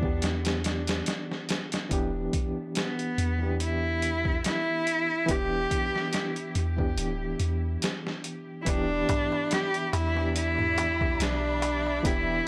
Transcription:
Already playing: 808-style bass E2, reed electric piano B3 D4 G4, cello D4
0.00 reed electric piano E3 B3 D4, kick
0.05 reed electric piano G4
0.22 snare, closed hi-hat
0.45 snare, closed hi-hat
0.64 snare, closed hi-hat
0.87 snare, closed hi-hat
1.06 snare, closed hi-hat
1.31 snare
1.49 snare, closed hi-hat
1.72 snare, closed hi-hat
1.89 808-style bass E1, reed electric piano E3 B3 D4 G4, kick, closed hi-hat
2.33 kick, closed hi-hat
2.75 cello B3, snare, closed hi-hat
2.99 closed hi-hat
3.18 808-style bass E2, closed hi-hat
3.39 reed electric piano E3 B3 D4
3.43 reed electric piano G4
3.60 cello E4, closed hi-hat
4.02 closed hi-hat
4.25 kick
4.44 cello E4, snare, closed hi-hat
4.87 closed hi-hat
5.26 808-style bass E1, reed electric piano E3 B3 D4, kick, closed hi-hat
5.31 reed electric piano G4, cello G4
5.71 kick, closed hi-hat
5.96 snare
6.13 snare, closed hi-hat
6.36 closed hi-hat
6.55 808-style bass E2, closed hi-hat
6.77 reed electric piano E3 B3 D4, kick
6.81 reed electric piano G4
6.97 808-style bass D1, closed hi-hat
7.40 808-style bass E2, closed hi-hat
7.82 snare, closed hi-hat
8.07 snare
8.24 closed hi-hat
8.62 reed electric piano E3, cello E4
8.66 808-style bass E1, reed electric piano B3 D4 G4, cello D4, string section G4 D5 E5 B5, kick, closed hi-hat, darbuka tek
9.09 kick, closed hi-hat, darbuka tek, darbuka dum
9.32 darbuka tek
9.51 cello G4, snare, closed hi-hat, darbuka tek
9.74 closed hi-hat
9.93 808-style bass E2, cello E4, closed hi-hat, darbuka tek
10.15 reed electric piano E3 B3 D4 G4, darbuka tek
10.35 cello E4, closed hi-hat, darbuka tek
10.59 darbuka dum
10.78 closed hi-hat, darbuka tek
11.01 kick, darbuka tek
11.20 808-style bass B1, cello D4, snare, closed hi-hat, darbuka tek
11.62 closed hi-hat, darbuka tek
11.87 darbuka tek
12.03 808-style bass E1, reed electric piano E3 B3 D4 G4, cello E4, kick, closed hi-hat, darbuka tek

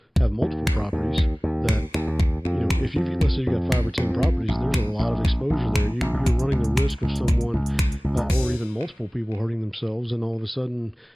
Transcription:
0.16 kick
0.42 slap bass D#2
0.67 finger snap, kick
0.93 slap bass D#2
1.18 kick
1.44 slap bass D#2
1.69 finger snap, kick
1.94 slap bass D#2, finger snap
2.07 slap bass D#2
2.20 kick
2.45 slap bass F2
2.70 finger snap, kick
2.96 slap bass F2
3.21 kick
3.47 slap bass F2
3.72 finger snap, kick
3.98 slap bass F2, finger snap
4.10 slap bass F2
4.23 kick
4.48 slap bass A#1
4.74 finger snap, kick
4.99 slap bass A#1
5.25 kick
5.50 slap bass A#1
5.76 finger snap, kick
6.01 slap bass A#1, finger snap
6.14 slap bass A#1
6.26 kick, closed hi-hat
6.39 closed hi-hat
6.52 slap bass C#2
6.64 closed hi-hat
6.77 finger snap, kick, closed hi-hat
6.90 closed hi-hat
7.03 slap bass C#2
7.16 closed hi-hat
7.28 kick, closed hi-hat
7.41 closed hi-hat
7.54 slap bass C#2
7.66 closed hi-hat
7.79 finger snap, kick, closed hi-hat
7.92 closed hi-hat
8.04 slap bass C#2
8.17 slap bass C#2, closed hi-hat
8.30 slap bass D#2, kick, crash

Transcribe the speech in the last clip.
have multiple properties that you know, if you've let's say you've got five or ten properties, there's a lot of exposure there. You, you're running the risk of someone uh, or even multiple people hurting themselves, and all of a sudden,